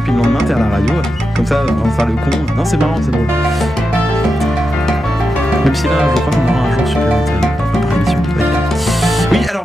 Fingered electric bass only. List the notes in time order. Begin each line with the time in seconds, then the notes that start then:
Already playing: A1
0.39 D2
1.19 A1
1.69 D2
2.48 A1
2.96 D2
3.76 A1
4.25 D2
5.04 A1
5.36 C#2
5.52 D2
6.31 A1
6.79 D2
7.59 A1
8.07 D2
8.86 A1
9.34 D2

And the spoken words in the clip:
puis le lendemain, t'es à la radio. Comme ça, on va faire le con. Non, c'est marrant, c'est drôle. Même si là, je crois qu'on aura un jour supplémentaire pour préparer l'émission. Ça va être bien. Oui, alors,